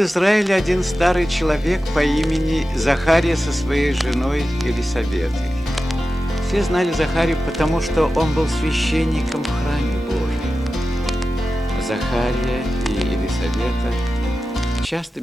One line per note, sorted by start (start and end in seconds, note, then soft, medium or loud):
0.58 3.09 F1 medium
0.58 0.90 F2 medium
0.58 0.90 C3 medium
0.58 0.90 F3 medium
0.58 0.91 A3 medium
0.58 0.90 C4 medium
0.58 0.88 A4 medium
0.89 1.20 F3 soft
0.89 1.21 A3 soft
0.89 1.21 C4 soft
0.89 1.22 A4 soft
1.21 1.53 F3 soft
1.21 1.54 A3 soft
1.21 1.53 C4 soft
1.21 1.52 A4 soft
1.53 1.85 F3 soft
1.53 1.85 A3 soft
1.53 1.85 C4 soft
1.53 1.85 A4 soft
1.85 2.17 F2 medium
1.85 2.17 C3 medium
1.85 2.17 F3 medium
1.85 2.16 A3 medium
1.85 2.16 C4 medium
1.85 2.15 A4 medium
2.16 2.46 F3 soft
2.16 2.47 A3 soft
2.16 2.48 C4 soft
2.16 2.49 A4 soft
2.48 2.80 F3 medium
2.48 2.81 A3 medium
2.48 2.80 C4 medium
2.48 2.79 A4 medium
2.80 3.11 F3 soft
2.80 3.12 A3 soft
2.80 3.11 C4 soft
2.80 3.12 A4 medium
3.11 5.62 A#1 medium
3.11 3.44 A#2 medium
3.11 3.44 F3 medium
3.11 3.44 C4 medium
3.11 3.43 D4 medium
3.11 3.42 F4 medium
3.43 3.75 C4 soft
3.43 3.75 D4 soft
3.43 3.75 F4 soft
3.75 4.07 F3 soft
3.75 4.07 C4 medium
3.75 4.06 D4 medium
3.75 4.05 F4 medium
4.06 4.39 C4 soft
4.06 4.39 D4 soft
4.06 4.39 F4 soft
4.39 4.71 A#2 medium
4.39 4.71 F3 medium
4.39 4.71 C4 medium
4.39 4.70 D4 medium
4.39 4.69 F4 medium
4.71 5.02 C4 soft
4.71 5.03 D4 soft
4.71 5.03 F4 medium
5.02 5.34 F3 medium
5.02 5.35 C4 medium
5.02 5.33 D4 medium
5.02 5.32 F4 medium
5.33 5.66 C4 soft
5.33 5.66 D4 soft
5.33 5.66 F4 medium
5.66 6.72 F1 medium
5.66 5.98 F2 medium
5.66 5.98 C3 medium
5.66 5.98 F3 medium
5.66 5.98 A3 medium
5.66 5.97 C4 medium
5.66 5.96 F4 medium
5.97 6.27 F3 soft
5.97 6.28 A3 soft
5.97 6.29 C4 soft
5.97 6.29 F4 soft
6.28 6.61 F3 medium
6.28 6.61 A3 medium
6.28 6.61 C4 medium
6.28 6.60 F4 medium
6.61 6.92 F3 soft
6.61 6.92 A3 soft
6.61 6.92 C4 soft
6.61 6.93 F4 soft
6.92 7.47 F1 loud
6.92 7.24 F2 medium
6.92 7.25 C3 medium
6.92 7.24 F3 medium
6.92 7.23 A3 medium
6.92 7.23 C4 medium
6.92 7.22 F4 medium
7.23 7.54 F3 soft
7.23 7.55 A3 soft
7.23 7.56 C4 soft
7.23 7.56 F4 soft
7.55 7.84 F1 medium
7.55 7.88 F3 soft
7.55 7.88 A3 medium
7.55 7.87 C4 medium
7.55 7.86 F4 medium
7.87 8.15 F1 medium
7.87 8.19 F3 soft
7.87 8.20 A3 soft
7.87 8.19 C4 soft
7.87 8.19 F4 medium
8.20 9.27 A#1 medium
8.20 8.52 A#2 medium
8.20 8.52 F3 medium
8.20 8.52 C4 medium
8.20 8.51 D4 medium
8.20 8.50 F4 medium
8.51 8.82 C4 soft
8.51 8.83 D4 soft
8.51 8.83 F4 soft
8.83 9.15 F3 medium
8.83 9.77 A#3 medium
8.83 9.15 C4 medium
8.83 9.14 D4 medium
8.83 9.13 F4 medium
9.15 9.46 C4 soft
9.15 9.47 D4 soft
9.15 9.47 F4 soft
9.47 10.01 A#1 loud
9.47 9.79 A#2 medium
9.47 9.79 F3 medium
9.47 9.79 C4 medium
9.47 9.78 D4 medium
9.47 9.77 F4 medium
9.78 10.41 A#3 medium
9.78 10.09 C4 soft
9.78 10.10 D4 soft
9.78 10.10 F4 medium
10.09 10.37 A#1 medium
10.09 10.74 D3 medium
10.09 10.42 F3 medium
10.09 10.42 C4 medium
10.09 10.41 D4 medium
10.09 10.40 F4 medium
10.41 10.69 C2 medium
10.41 10.74 A#3 medium
10.41 10.73 C4 soft
10.41 10.74 D4 soft
10.41 10.73 F4 medium
10.73 11.81 F1 medium
10.73 11.05 F2 medium
10.73 11.05 C3 medium
10.73 11.05 F3 medium
10.73 11.04 A3 medium
10.73 11.03 C4 medium
10.73 11.03 F4 medium
11.04 11.36 F3 soft
11.04 11.36 A3 soft
11.04 11.37 C4 soft
11.04 11.37 F4 medium
11.37 11.69 F3 medium
11.37 11.69 A3 medium
11.37 11.68 C4 medium
11.37 11.67 F4 medium
11.68 12.00 F3 soft
11.68 12.00 A3 soft
11.68 12.00 C4 soft
11.68 12.01 F4 soft
12.00 12.55 F1 loud
12.00 12.33 F2 medium
12.00 12.33 C3 medium
12.00 12.33 F3 medium
12.00 12.32 A3 medium
12.00 12.32 C4 medium
12.00 12.31 F4 medium
12.32 12.63 F3 soft
12.32 12.64 A3 soft
12.32 12.64 C4 soft
12.32 12.64 F4 medium
12.64 12.92 F1 medium
12.64 12.96 F3 medium
12.64 12.96 A3 medium
12.64 12.95 C4 medium
12.64 12.95 F4 medium
12.96 13.23 A1 medium
12.96 13.27 F3 soft
12.96 13.28 A3 soft
12.96 13.27 C4 medium
12.96 13.28 F4 medium
13.28 14.35 A#1 medium
13.28 13.60 A#2 medium
13.28 13.60 F3 medium
13.28 13.60 C4 medium
13.28 13.60 D4 medium
13.28 13.59 F4 medium
13.60 13.91 C4 soft
13.60 13.92 D4 soft
13.60 13.92 F4 medium
13.91 14.24 F3 medium
13.91 14.85 A#3 medium
13.91 14.24 C4 medium
13.91 14.23 D4 medium
13.91 14.22 F4 medium
14.24 14.55 C4 soft
14.24 14.55 D4 soft
14.24 14.55 F4 medium
14.55 14.85 A#1 loud
14.55 14.85 A#2 medium
14.55 14.85 F3 medium
14.55 14.85 C4 medium
14.55 14.85 D4 medium
14.55 14.85 F4 medium